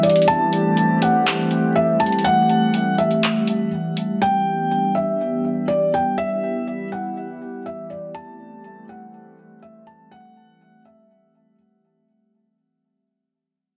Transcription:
0.00 8.11 E3 medium
0.00 8.11 G3 medium
0.00 0.24 B3 medium
0.00 0.24 D4 medium
0.00 0.24 G4 medium
0.00 0.27 D5 medium
0.00 closed hi-hat medium
0.10 closed hi-hat medium
0.16 closed hi-hat medium
0.22 closed hi-hat medium
0.28 4.17 A3 medium
0.28 4.17 C4 medium
0.28 4.17 G4 medium
0.28 0.98 A5 loud
0.28 closed hi-hat medium
0.53 closed hi-hat medium
0.77 closed hi-hat medium
1.02 1.72 F#5 medium
1.02 closed hi-hat medium
1.26 clap loud
1.26 closed hi-hat medium
1.51 closed hi-hat medium
1.76 1.99 E5 medium
2.00 2.23 A5 medium
2.00 closed hi-hat medium
2.06 closed hi-hat medium
2.12 closed hi-hat medium
2.19 closed hi-hat medium
2.24 2.94 F#5 loud
2.24 closed hi-hat medium
2.49 closed hi-hat medium
2.74 closed hi-hat medium
2.98 3.68 E5 medium
2.98 closed hi-hat medium
3.11 closed hi-hat medium
3.23 clap loud
3.23 closed hi-hat medium
3.47 closed hi-hat medium
3.97 closed hi-hat medium
4.21 8.11 B3 medium
4.21 6.16 D4 medium
4.21 12.04 G4 medium
4.21 4.91 G5 medium
4.95 5.65 E5 medium
5.68 5.92 D5 medium
5.94 6.17 G5 medium
6.18 8.13 E4 medium
6.18 6.88 E5 loud
6.92 7.62 F#5 medium
7.66 7.89 E5 medium
7.90 8.13 D5 medium
8.15 12.04 E3 medium
8.15 12.04 G3 medium
8.15 12.04 A3 medium
8.15 12.04 C4 medium
8.15 8.84 A5 loud
8.89 9.59 F#5 medium
9.62 9.86 E5 medium
9.87 10.10 A5 medium
10.11 10.81 F#5 loud
10.85 11.55 E5 medium

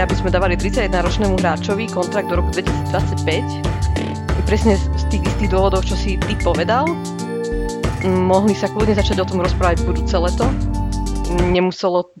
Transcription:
0.00 1.38 G3 medium
0.00 2.03 A#3 medium
0.00 0.16 E4 medium
0.00 0.73 G4 medium
0.00 11.54 A5 medium
0.09 1.19 G1 loud
0.09 2.67 G2 medium
0.09 kick loud
0.09 open hi-hat soft
0.09 shaker soft
0.28 shaker soft
0.41 1.05 D4 medium
0.41 open hi-hat soft
0.59 open hi-hat soft
0.59 shaker medium
0.73 1.70 G4 medium
0.73 open hi-hat medium
0.73 shaker medium
0.92 shaker soft
0.95 shaker soft
1.02 shaker soft
1.04 2.35 D4 medium
1.04 kick loud
1.04 open hi-hat soft
1.04 shaker soft
1.24 1.36 G1 medium
1.24 open hi-hat soft
1.24 shaker medium
1.38 2.75 F3 medium
1.38 snare medium
1.38 open hi-hat medium
1.38 shaker medium
1.56 shaker soft
1.70 3.32 G4 medium
1.70 open hi-hat soft
1.88 open hi-hat soft
1.88 shaker medium
2.03 2.75 A#3 medium
2.03 open hi-hat medium
2.03 shaker medium
2.12 shaker soft
2.35 2.50 D2 medium
2.35 2.99 D4 medium
2.53 open hi-hat soft
2.53 shaker medium
2.67 6.18 D3 medium
2.67 kick loud
2.67 open hi-hat soft
2.67 shaker soft
2.86 shaker soft
2.93 shaker soft
2.99 3.64 D4 medium
2.99 kick medium
2.99 open hi-hat soft
2.99 shaker soft
3.09 shaker soft
3.17 open hi-hat soft
3.17 shaker medium
3.31 4.28 G4 medium
3.31 open hi-hat soft
3.31 shaker medium
3.50 shaker soft
3.64 4.93 D4 medium
3.64 kick medium
3.64 open hi-hat soft
3.82 3.94 D2 medium
3.82 open hi-hat soft
3.82 shaker medium
3.96 5.33 A3 medium
3.96 snare medium
3.96 open hi-hat medium
3.96 shaker medium
3.99 snare medium
4.01 snare soft
4.04 snare soft
4.07 snare soft
4.09 snare soft
4.12 snare soft
4.12 shaker soft
4.28 5.22 D2 medium
4.28 5.90 G4 medium
4.28 kick loud
4.28 open hi-hat soft
4.47 open hi-hat soft
4.47 shaker medium
4.61 5.32 C4 medium
4.61 open hi-hat soft
4.61 shaker soft
4.64 shaker soft
4.66 shaker soft
4.69 shaker soft
4.72 shaker soft
4.74 shaker soft
4.77 shaker soft
4.93 5.57 D4 medium
5.11 shaker medium
5.25 6.35 A#1 loud
5.25 7.83 A#2 medium
5.25 kick loud
5.25 open hi-hat soft
5.25 shaker soft
5.43 claves medium
5.43 shaker soft
5.58 6.21 D4 medium
5.58 open hi-hat soft
5.76 open hi-hat soft
5.76 shaker medium
5.89 6.87 G4 medium
5.89 open hi-hat soft
5.89 shaker medium
6.08 shaker soft
6.22 7.50 D4 medium
6.22 kick loud
6.22 open hi-hat soft
6.40 6.52 A#1 medium
6.40 open hi-hat soft
6.40 claves medium
6.40 shaker medium
6.55 7.91 F3 medium
6.55 snare medium
6.55 open hi-hat medium
6.55 shaker medium
6.87 8.48 G4 medium
6.87 open hi-hat soft
6.87 claves medium
7.05 open hi-hat soft
7.05 shaker medium
7.19 8.18 A#3 medium
7.19 open hi-hat medium
7.19 shaker medium
7.44 shaker soft
7.51 7.66 F1 medium
7.51 7.91 D4 medium
7.69 open hi-hat soft
7.69 shaker medium
7.83 10.42 C3 medium
7.83 kick loud
7.83 open hi-hat soft
7.83 shaker soft
7.88 open hi-hat soft
7.92 open hi-hat soft
7.97 open hi-hat soft
8.01 open hi-hat soft
8.01 claves medium
8.01 shaker soft
8.05 open hi-hat soft
8.08 open hi-hat soft
8.12 8.79 E4 medium
8.12 open hi-hat soft
8.15 open hi-hat soft
8.33 open hi-hat soft
8.33 shaker medium
8.48 9.44 G4 medium
8.48 open hi-hat medium
8.48 shaker medium
8.66 shaker soft
8.80 10.08 E4 medium
8.80 kick medium
8.80 open hi-hat soft
8.98 9.10 C2 medium
8.98 open hi-hat soft
8.98 claves medium
8.98 shaker medium
9.12 11.54 G3 medium
9.12 snare medium
9.12 open hi-hat medium
9.12 shaker medium
9.31 shaker soft
9.45 10.38 C2 medium
9.45 11.06 G4 medium
9.45 kick loud
9.45 open hi-hat soft
9.63 open hi-hat soft
9.63 shaker medium
9.77 11.54 A#3 medium
9.77 open hi-hat medium
9.77 shaker medium
9.96 shaker soft
10.09 10.49 E4 medium
10.28 open hi-hat soft
10.28 shaker medium
10.31 shaker soft
10.38 11.54 G2 medium
10.38 shaker soft
10.42 11.52 G1 loud
10.42 kick loud
10.42 open hi-hat medium
10.42 shaker soft
10.61 shaker soft
10.74 11.38 D4 medium
10.74 open hi-hat soft
10.92 open hi-hat soft
10.92 shaker medium
11.06 11.54 G4 medium
11.06 open hi-hat medium
11.06 shaker medium
11.15 open hi-hat soft
11.24 open hi-hat soft
11.24 shaker soft
11.31 open hi-hat soft
11.38 11.54 D4 medium
11.38 kick medium
11.38 open hi-hat medium

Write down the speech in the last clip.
aby sme dávali 31-ročnému hráčovi kontrakt do roku 2025. Presne z tých istých dôvodov, čo si ty povedal. Mohli sa kľudne začať o tom rozprávať budúce leto. Nemuselo